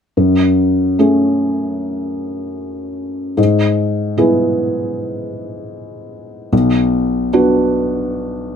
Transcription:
0.17 0.96 F#2 soft
0.99 3.34 A3 soft
0.99 3.34 C#4 soft
0.99 3.34 G#4 soft
3.37 4.14 G#2 soft
4.17 6.49 B3 soft
4.17 6.49 E4 soft
4.17 6.49 G#4 soft
6.53 7.29 B1 soft
7.33 8.56 B3 soft
7.33 8.56 D4 soft
7.33 8.56 F#4 soft

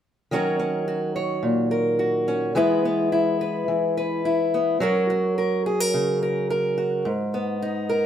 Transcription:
0.31 2.53 D#3 medium
0.31 2.55 F#3 soft
0.31 0.59 C#4 soft
0.31 0.87 F#4 soft
0.31 1.15 A#4 soft
0.59 2.27 C#4 soft
0.88 1.98 F#4 soft
1.16 1.71 C#5 soft
1.43 2.52 A#2 soft
1.71 2.52 A#4 soft
1.99 2.52 F#4 soft
2.28 2.56 C#4 soft
2.55 3.67 E3 medium
2.55 4.77 G#3 soft
2.55 2.84 B3 soft
2.55 3.11 E4 soft
2.55 3.40 B4 soft
2.85 4.53 B3 soft
3.12 4.24 E4 soft
3.41 3.96 B4 soft
3.68 4.77 E3 soft
3.97 4.78 B4 soft
4.25 4.77 E4 soft
4.54 4.81 B3 soft
4.80 7.05 F#3 medium
4.80 7.02 C#4 soft
4.80 5.09 F#4 medium
4.80 5.37 A#4 medium
5.10 6.76 F#4 soft
5.38 5.66 A#4 soft
5.66 5.80 G#4 soft
5.80 6.21 A#4 soft
5.94 7.05 C#3 soft
6.23 6.50 A#4 soft
6.50 7.08 A#4 soft
6.78 7.02 F#4 soft
7.05 8.06 G#2 medium
7.34 8.06 B3 soft
7.62 8.06 D#4 soft
7.89 8.06 A#4 soft

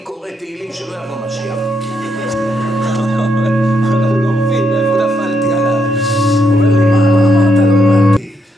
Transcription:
0.48 5.70 B2 medium
0.48 8.17 C#5 medium
0.62 5.69 A3 medium
0.75 7.79 E4 medium
0.96 8.17 D4 medium
2.47 7.41 C#5 medium
5.69 8.17 A2 medium
6.07 8.17 G3 medium
7.21 8.17 B4 medium

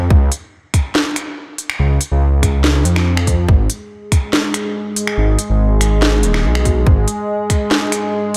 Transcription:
0.10 0.30 C#2 loud
0.10 kick loud
0.32 closed hi-hat medium
0.74 finger snap medium
0.74 kick medium
0.74 closed hi-hat medium
0.95 snare loud
1.16 finger snap medium
1.16 closed hi-hat medium
1.58 closed hi-hat medium
1.70 finger snap medium
1.79 1.99 C#2 loud
2.01 closed hi-hat medium
2.12 2.84 C#2 loud
2.43 finger snap medium
2.43 kick medium
2.43 closed hi-hat medium
2.64 snare loud
2.85 3.47 F2 medium
2.85 closed hi-hat medium
2.96 finger snap medium
2.96 snare soft
3.17 finger snap medium
3.27 kick medium
3.27 closed hi-hat medium
3.48 3.68 G#1 loud
3.48 8.37 G#3 medium
3.48 8.37 G#4 medium
3.48 kick loud
3.70 closed hi-hat medium
4.12 finger snap medium
4.12 kick medium
4.12 closed hi-hat medium
4.33 snare loud
4.54 finger snap medium
4.54 closed hi-hat medium
4.96 closed hi-hat medium
5.07 finger snap medium
5.18 5.37 G#1 loud
5.39 closed hi-hat medium
5.50 6.25 G#1 medium
5.81 finger snap medium
5.81 closed hi-hat medium
6.02 snare loud
6.23 6.46 D#1 medium
6.23 closed hi-hat medium
6.34 finger snap medium
6.34 snare soft
6.44 6.85 B1 medium
6.55 finger snap medium
6.65 kick medium
6.65 closed hi-hat medium
6.87 7.06 G#1 loud
6.87 kick loud
7.08 closed hi-hat medium
7.50 finger snap medium
7.50 kick medium
7.50 closed hi-hat medium
7.71 snare loud
7.92 finger snap medium
7.92 closed hi-hat medium

